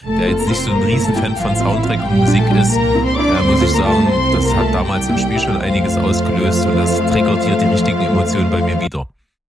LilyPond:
<<
  \new Staff \with { instrumentName = "Violin section" } { \time 6/8 \key f \major \tempo 4. = 83 a''8. bes''16 c'''8 bes''8. a''16 g''8 | f''8. e''16 f''8 g''8. a''16 g''8 | bes''8. c'''16 d'''8 c'''8. bes''16 a''8 | c'''8. bes''16 a''8 g''4. |
f''2.~ | f''2. | }
  \new Staff \with { instrumentName = "Violin section" } { \time 6/8 \key f \major a'8. bes'16 c''8 bes'8. a'16 g'8 | f'8. e'16 f'8 g'8. a'16 g'8 | bes'8. c''16 d''8 c''8. bes'16 a'8 | c''8. bes'16 a'8 g'4. |
c''2.~ | c''2. | }
  \new Staff \with { instrumentName = "Viola section" } { \time 6/8 \key f \major r8 <c' f'>8 <c' f'>8 r8 <bes e'>8 <bes e'>8 | r8 <c' f'>8 <c' f'>8 r8 <d' f'>8 <d' f'>8 | r8 <c' e'>8 <c' e'>8 r8 <a f'>8 <a f'>8 | r8 <bes f'>8 <bes f'>8 r8 <bes e'>8 <bes e'>8 |
<a f'>2.~ | <a f'>2. | }
  \new Staff \with { instrumentName = "Cello section" } { \time 6/8 \key f \major a8. bes16 c'8 bes8. a16 g8 | f8. e16 f8 g8. a16 g8 | bes8. c'16 d'8 c'8. bes16 a8 | c'8. bes16 a8 g4. |
f2.~ | f2. | }
  \new Staff \with { instrumentName = "Double bass section" } { \clef bass \time 6/8 \key f \major f,,4. g,,4. | a,,4. bes,,4. | c,4. d,4. | c,4. c,4. |
f,2.~ | f,2. | }
>>